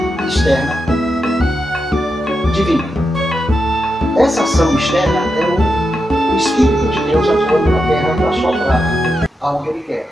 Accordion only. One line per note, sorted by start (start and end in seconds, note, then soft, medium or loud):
0.00 0.15 F#4 medium
0.16 0.36 F#5 medium
0.16 0.19 G#5 medium
0.37 0.90 G#5 medium
0.89 1.22 E5 medium
1.23 1.41 E5 medium
1.41 1.94 F#5 loud
1.94 2.29 D5 medium
2.28 2.43 C#5 medium
2.45 2.77 D5 medium
3.15 3.32 C#5 loud
3.33 3.50 B4 medium
3.49 4.15 A4 medium
4.37 4.53 C#5 medium
4.55 5.08 D5 medium
5.06 5.51 B4 medium
5.52 5.58 B4 medium
5.58 6.08 A4 medium
6.10 6.42 A4 medium
6.44 6.62 G#4 medium
6.63 7.11 A4 medium
7.13 7.67 G#4 loud
7.65 8.16 F#4 medium
8.18 8.50 F#4 medium
8.53 8.71 F#5 medium
8.69 9.23 G#5 medium
9.22 9.26 E5 medium